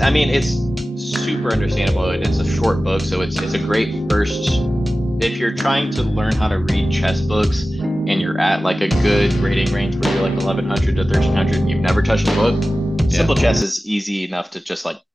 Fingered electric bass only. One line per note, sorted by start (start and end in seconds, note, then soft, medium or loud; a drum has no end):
0.04 0.74 A#1 medium
0.79 muted fingered electric bass stroke soft
1.53 1.89 G#1 medium
1.89 2.22 E1 medium
2.26 4.11 F1 medium
4.11 4.44 A1 medium
4.49 5.18 A#1 medium
5.24 muted fingered electric bass stroke soft
5.98 6.30 G#1 medium
6.34 6.67 E1 medium
6.70 7.77 F1 loud
8.92 10.74 A#1 loud
10.78 11.11 E1 medium
11.15 11.85 F1 loud
11.90 12.96 G#1 medium
13.00 13.33 A1 medium
13.38 13.62 A#1 medium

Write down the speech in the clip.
I mean, it's super understandable and it's a short book, so it's it's a great first if you're trying to learn how to read chess books and you're at like a good rating range where you're like 1100 to 1300 and you've never touched a book, Yeah. Simple Chess is easy enough to just like